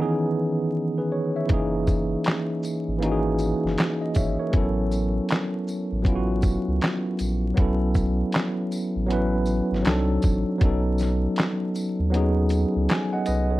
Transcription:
0.00 1.51 D#3 medium
0.00 1.46 E3 medium
0.00 1.51 B3 medium
0.00 1.50 C#4 medium
0.00 1.52 D#4 medium
0.00 0.02 G#4 medium
0.00 0.76 G#4 medium
0.98 1.12 G#4 medium
0.98 1.11 B4 medium
1.12 1.34 C#5 medium
1.36 1.72 C#5 soft
1.36 1.72 E5 medium
1.46 2.48 E3 medium
1.46 2.49 A#3 medium
1.46 2.49 C#4 medium
1.46 kick loud
1.46 closed hi-hat medium
1.50 2.16 F#1 loud
1.50 2.50 D#4 medium
1.50 2.51 G#4 medium
1.87 kick medium
1.87 tambourine soft
1.87 shaker soft
2.24 snare loud
2.24 clap medium
2.24 closed hi-hat medium
2.63 tambourine medium
2.63 shaker soft
2.88 3.54 G#1 medium
2.99 4.00 E3 medium
2.99 4.01 A#3 medium
2.99 4.01 C#4 medium
2.99 closed hi-hat medium
3.03 4.02 D#4 medium
3.03 3.12 F#4 medium
3.12 4.06 G#4 medium
3.39 tambourine soft
3.39 shaker medium
3.64 3.76 F#1 loud
3.64 snare soft
3.78 snare loud
3.78 clap medium
3.78 closed hi-hat medium
4.01 4.15 D#5 medium
4.15 4.37 G#1 medium
4.15 4.38 C#5 medium
4.15 4.38 E5 medium
4.15 kick medium
4.15 closed hi-hat soft
4.15 tambourine medium
4.15 shaker soft
4.40 4.76 A#4 medium
4.40 4.75 C#5 medium
4.51 5.20 A1 loud
4.51 5.52 F#3 medium
4.51 5.53 B3 medium
4.51 5.54 C#4 medium
4.51 kick loud
4.51 closed hi-hat medium
4.56 5.54 E4 medium
4.56 5.55 A4 medium
4.91 tambourine medium
4.91 shaker soft
5.29 snare loud
5.29 clap medium
5.29 closed hi-hat medium
5.67 tambourine medium
5.67 shaker soft
5.92 6.58 A1 medium
6.02 7.03 F#3 medium
6.02 7.04 B3 medium
6.02 7.05 C#4 medium
6.02 kick medium
6.02 closed hi-hat medium
6.07 7.06 E4 medium
6.07 6.15 F4 medium
6.16 7.10 F#4 medium
6.42 kick medium
6.42 tambourine soft
6.42 shaker soft
6.68 6.80 C#2 loud
6.81 snare loud
6.81 clap medium
6.81 closed hi-hat soft
7.19 7.53 A#1 medium
7.19 closed hi-hat soft
7.19 tambourine medium
7.19 shaker soft
7.54 8.24 B1 loud
7.54 8.55 F#3 medium
7.54 8.56 B3 medium
7.54 8.57 C#4 medium
7.54 kick loud
7.54 closed hi-hat medium
7.59 8.58 E4 medium
7.59 8.59 A4 medium
7.95 kick medium
7.95 tambourine soft
7.95 shaker soft
8.32 snare loud
8.32 clap medium
8.32 closed hi-hat medium
8.71 tambourine medium
8.71 shaker soft
8.96 9.61 A1 medium
9.06 9.81 F#3 medium
9.06 9.85 B3 medium
9.06 9.85 C#4 medium
9.10 9.86 E4 medium
9.10 9.87 B4 medium
9.10 closed hi-hat medium
9.46 tambourine soft
9.46 shaker soft
9.72 9.84 G#1 loud
9.72 snare soft
9.82 10.19 C2 loud
9.82 10.48 F#3 medium
9.82 10.49 C4 medium
9.82 10.50 D4 medium
9.82 closed hi-hat medium
9.87 10.51 D#4 medium
9.87 10.52 A4 medium
9.87 snare loud
9.87 clap medium
10.22 10.44 A1 medium
10.22 kick medium
10.22 closed hi-hat soft
10.22 tambourine medium
10.22 shaker soft
10.58 11.27 B1 loud
10.58 11.59 F#3 medium
10.58 11.60 B3 medium
10.58 11.61 C#4 medium
10.58 kick loud
10.58 closed hi-hat medium
10.63 11.62 D#4 medium
10.63 11.63 A4 medium
10.98 snare soft
10.98 tambourine soft
10.98 shaker soft
11.36 snare loud
11.36 clap medium
11.36 closed hi-hat medium
11.75 tambourine medium
11.75 shaker soft
12.00 12.65 D#2 medium
12.10 13.11 F#3 medium
12.10 13.12 B3 medium
12.10 13.13 C#4 medium
12.10 closed hi-hat medium
12.15 13.14 D#4 medium
12.15 12.91 G#4 medium
12.49 closed hi-hat medium
12.49 tambourine soft
12.49 shaker soft
12.76 12.88 C#2 medium
12.89 13.12 G#5 medium
12.89 snare loud
12.89 clap medium
12.89 closed hi-hat medium
13.13 13.25 D#5 medium
13.13 13.26 F#5 medium
13.26 13.59 C2 medium
13.26 13.50 B4 medium
13.26 13.49 D#5 medium
13.26 closed hi-hat soft
13.26 tambourine medium
13.26 shaker soft
13.51 13.59 A4 soft
13.51 13.59 C#5 medium

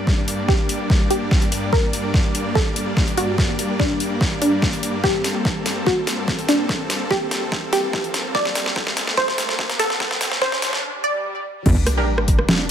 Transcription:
0.00 10.79 G2 medium
0.00 10.79 G3 medium
0.00 10.79 A#3 medium
0.00 0.41 D4 medium
0.00 5.00 D4 medium
0.00 5.02 D5 medium
0.07 kick medium
0.07 snare soft
0.28 closed hi-hat medium
0.48 1.03 G4 medium
0.48 kick medium
0.48 snare soft
0.69 closed hi-hat medium
0.90 kick loud
0.90 snare medium
1.11 1.65 G4 medium
1.11 closed hi-hat medium
1.31 kick medium
1.31 snare medium
1.42 closed hi-hat soft
1.52 closed hi-hat medium
1.73 2.47 A#4 medium
1.73 kick medium
1.73 snare medium
1.93 closed hi-hat medium
2.14 kick loud
2.14 snare medium
2.35 closed hi-hat medium
2.55 3.09 A4 medium
2.55 kick medium
2.55 snare medium
2.76 closed hi-hat medium
2.97 kick medium
2.97 snare medium
3.08 closed hi-hat soft
3.17 3.72 F#4 medium
3.17 closed hi-hat medium
3.38 kick medium
3.38 snare medium
3.59 closed hi-hat medium
3.80 4.34 D4 loud
3.80 kick loud
3.80 snare medium
4.00 closed hi-hat medium
4.21 kick medium
4.21 snare medium
4.42 4.96 D4 medium
4.42 closed hi-hat medium
4.62 kick medium
4.62 snare medium
4.73 closed hi-hat soft
4.83 closed hi-hat medium
5.04 10.79 C4 medium
5.04 5.78 G4 medium
5.04 10.81 A4 medium
5.04 kick medium
5.04 snare medium
5.04 riser medium
5.24 snare medium
5.24 closed hi-hat medium
5.45 kick loud
5.45 snare medium
5.66 snare medium
5.66 closed hi-hat medium
5.87 6.41 F#4 loud
5.87 kick medium
5.87 snare medium
6.07 snare medium
6.07 closed hi-hat medium
6.28 kick medium
6.28 snare medium
6.39 closed hi-hat soft
6.49 7.03 D4 medium
6.49 snare medium
6.49 closed hi-hat medium
6.69 kick medium
6.69 snare medium
6.90 snare medium
6.90 closed hi-hat medium
7.11 7.65 G4 medium
7.11 kick loud
7.11 snare medium
7.31 snare medium
7.31 closed hi-hat medium
7.52 kick loud
7.52 snare medium
7.73 8.27 G4 medium
7.73 snare medium
7.73 closed hi-hat medium
7.93 kick loud
7.93 snare medium
8.04 closed hi-hat soft
8.14 snare medium
8.14 closed hi-hat medium
8.35 9.10 D5 loud
8.35 kick loud
8.35 snare medium
8.45 snare medium
8.55 snare medium
8.55 closed hi-hat medium
8.66 snare medium
8.76 kick loud
8.76 snare medium
8.87 snare medium
8.97 snare loud
8.97 closed hi-hat medium
9.07 snare medium
9.17 9.72 C5 loud
9.17 kick loud
9.17 snare loud
9.28 snare medium
9.38 snare loud
9.38 closed hi-hat medium
9.49 snare medium
9.59 kick medium
9.59 snare loud
9.70 snare medium
9.70 closed hi-hat soft
9.79 10.34 A4 loud
9.79 snare loud
9.79 closed hi-hat medium
9.90 snare medium
10.00 kick loud
10.00 snare loud
10.11 snare medium
10.21 snare loud
10.21 closed hi-hat medium
10.32 snare medium
10.42 10.96 C5 loud
10.42 kick loud
10.42 snare loud
10.52 snare medium
10.62 snare loud
10.62 closed hi-hat medium
10.73 snare medium
10.83 swell medium
11.04 11.58 D5 loud
11.66 11.75 G1 medium
11.66 12.71 G3 medium
11.66 12.71 A#3 medium
11.66 12.71 D4 medium
11.66 kick loud
11.66 crash loud
11.66 sub drop medium
11.87 cross-stick medium
11.87 closed hi-hat medium
11.97 12.05 D4 medium
11.97 12.05 G4 medium
11.97 12.05 A#4 medium
12.18 cross-stick medium
12.28 kick medium
12.28 closed hi-hat medium
12.39 cross-stick medium
12.49 snare loud

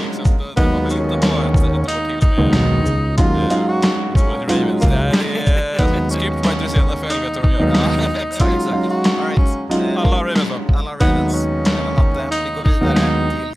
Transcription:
0.00 0.32 F#3 medium
0.00 0.32 G#3 loud
0.00 0.32 C#4 medium
0.00 0.33 D#4 medium
0.00 0.33 F4 loud
0.25 kick medium
0.25 shaker medium
0.57 2.22 D#2 loud
0.57 1.84 D#2 loud
0.57 2.23 F#3 medium
0.57 2.23 G#3 medium
0.57 0.86 B3 loud
0.57 2.23 B3 medium
0.57 2.23 D#4 loud
0.57 kick loud
0.57 closed hi-hat medium
0.90 1.84 C#4 medium
0.90 shaker medium
1.22 cross-stick loud
1.22 snare loud
1.22 closed hi-hat medium
1.54 kick loud
1.54 shaker medium
1.88 2.17 D#4 medium
1.88 closed hi-hat medium
2.21 3.15 D#4 loud
2.21 kick loud
2.21 shaker medium
2.38 2.51 C#2 medium
2.38 2.82 D#2 loud
2.38 2.82 F#3 medium
2.38 2.82 G#3 medium
2.38 2.82 B3 medium
2.38 2.82 D#4 loud
2.53 2.81 B1 loud
2.53 cross-stick medium
2.53 snare loud
2.53 closed hi-hat medium
2.86 3.20 C#2 medium
2.86 shaker medium
3.17 3.46 D#2 loud
3.17 3.48 F#3 medium
3.17 3.48 G#3 medium
3.17 3.49 C#4 medium
3.17 3.49 D#4 medium
3.17 3.65 F4 loud
3.17 3.49 F4 loud
3.17 kick loud
3.17 closed hi-hat medium
3.49 4.41 F#3 medium
3.49 4.41 G#3 medium
3.49 4.41 C#4 medium
3.49 4.41 D#4 medium
3.49 4.42 F5 loud
3.49 closed hi-hat medium
3.49 shaker medium
3.69 4.13 F#4 medium
3.82 cross-stick loud
3.82 snare loud
3.82 closed hi-hat medium
4.15 4.45 C#4 medium
4.15 kick loud
4.15 shaker medium
4.47 5.54 F#3 medium
4.47 5.54 G#3 loud
4.47 5.54 C#4 medium
4.47 5.54 D#4 medium
4.47 5.54 F4 loud
4.47 closed hi-hat medium
4.81 5.10 C#2 medium
4.81 4.97 A#3 medium
4.81 kick loud
4.81 closed hi-hat medium
4.81 shaker medium
5.13 cross-stick medium
5.13 snare loud
5.13 closed hi-hat medium
5.47 kick medium
5.47 shaker medium
5.79 7.44 D#2 medium
5.79 7.44 F#3 medium
5.79 7.44 G#3 medium
5.79 6.08 B3 loud
5.79 7.45 B3 medium
5.79 7.45 D#4 loud
5.79 kick loud
5.79 closed hi-hat medium
6.11 7.05 C#4 medium
6.43 cross-stick medium
6.43 snare loud
6.43 closed hi-hat medium
6.76 kick loud
7.10 7.39 D#4 medium
7.10 closed hi-hat medium
7.43 8.36 D#4 medium
7.43 kick loud
7.60 8.04 D#2 medium
7.60 8.04 F#3 medium
7.60 8.04 G#3 medium
7.60 8.04 B3 medium
7.60 8.04 D#4 medium
7.74 cross-stick medium
7.74 snare loud
7.74 closed hi-hat medium
8.40 8.70 F#3 medium
8.40 8.70 G#3 medium
8.40 8.71 C#4 medium
8.40 8.71 D#4 medium
8.40 8.88 F4 loud
8.40 8.71 F4 medium
8.40 kick loud
8.40 closed hi-hat medium
8.71 9.63 F#3 medium
8.71 9.63 G#3 medium
8.71 9.63 C#4 medium
8.71 9.63 D#4 medium
8.71 9.64 F5 loud
8.91 9.35 F#4 medium
9.04 cross-stick medium
9.04 snare loud
9.04 closed hi-hat medium
9.37 9.67 C#4 medium
9.37 kick loud
9.69 10.76 F#3 medium
9.69 10.76 G#3 medium
9.69 10.76 C#4 medium
9.69 10.76 D#4 medium
9.69 10.76 F4 loud
9.69 closed hi-hat medium
10.03 10.19 A#3 medium
10.03 kick loud
10.35 cross-stick medium
10.35 snare loud
10.35 closed hi-hat medium
10.69 kick medium
11.00 12.66 D#2 medium
11.00 12.66 F#3 medium
11.00 12.66 G#3 medium
11.00 11.30 B3 loud
11.00 12.66 B3 medium
11.00 12.67 D#4 loud
11.00 kick loud
11.00 closed hi-hat medium
11.34 12.27 C#4 medium
11.65 cross-stick medium
11.65 snare loud
11.65 closed hi-hat medium
11.98 kick loud
12.31 12.61 D#4 medium
12.31 closed hi-hat medium
12.65 13.53 D#4 medium
12.65 kick medium
12.81 13.25 D#2 medium
12.81 13.25 F#3 medium
12.81 13.26 G#3 medium
12.81 13.26 B3 medium
12.81 13.26 D#4 loud
12.96 cross-stick medium
12.96 snare loud
12.96 closed hi-hat medium

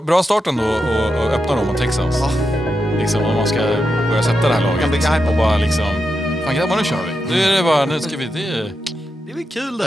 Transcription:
0.56 1.59 D#2 medium
0.56 3.72 D#3 medium
0.56 0.64 D#4 medium
0.56 0.65 D#4 medium
0.56 1.05 A#4 medium
0.69 0.82 F#4 medium
0.69 0.76 G#4 medium
0.82 0.89 D#3 medium
0.82 0.95 A#4 medium
0.95 1.03 D#5 medium
1.00 3.08 F#4 medium
1.08 1.13 D#4 medium
1.08 1.62 G#4 medium
1.08 1.21 A#4 medium
1.21 1.29 F#4 medium
1.35 1.43 D#4 medium
1.48 1.59 F#4 medium
1.48 1.52 F#4 medium
1.60 2.65 B1 medium
1.60 1.65 D#4 medium
1.60 1.74 F#4 medium
1.60 2.41 F#4 medium
1.75 1.82 B4 medium
1.87 2.00 F#4 medium
1.87 1.94 F#4 medium
1.94 3.09 C#4 medium
2.01 2.08 D#4 medium
2.09 3.72 B4 medium
2.14 2.22 C#4 medium
2.14 2.18 D#4 medium
2.27 2.40 D#4 medium
2.39 2.44 D#4 medium
2.39 2.53 F#4 medium
2.39 3.73 G#4 loud
2.53 2.61 B4 medium
2.67 3.70 G#1 medium
2.67 2.76 D#4 medium
2.67 2.79 B4 medium
2.80 3.72 B3 medium
2.80 2.86 G#4 medium
2.80 2.88 G#4 medium
2.93 2.99 D#3 loud
2.93 3.01 D#4 medium
3.06 3.19 G#4 medium
3.06 4.78 G#4 medium
3.19 3.23 D#4 medium
3.19 3.32 B4 loud
3.32 3.40 D#5 medium
3.45 3.58 B4 loud
3.58 3.62 F#4 medium
3.58 3.66 G#4 medium
3.71 4.75 A#1 medium
3.71 4.78 F3 medium
3.71 3.79 C#4 medium
3.71 3.76 D#4 medium
3.71 4.27 A#4 loud
3.84 3.97 F4 medium
3.98 4.04 F4 medium
3.98 4.11 G#4 loud
4.12 4.19 A#4 loud
4.24 4.29 D#4 medium
4.24 4.37 G#4 loud
4.24 4.65 C#5 loud
4.38 4.46 F4 medium
4.50 4.59 C#4 medium
4.50 4.55 D#4 medium
4.65 4.77 F4 medium
4.77 6.32 D#2 loud
4.77 7.89 D#3 medium
4.77 5.02 D#4 medium
4.77 7.91 D#5 loud
4.86 7.98 A#3 medium
4.93 8.05 F#4 medium
5.02 8.14 A#4 medium

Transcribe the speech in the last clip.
bra start ändå att öppna dem mot Texans. Ja. Liksom om man ska börja sätta det här laget. kan bygga hypen. och bara liksom, fan grabbar nu kör vi. Nu är det bara, nu ska vi, det är, Det är väl kul det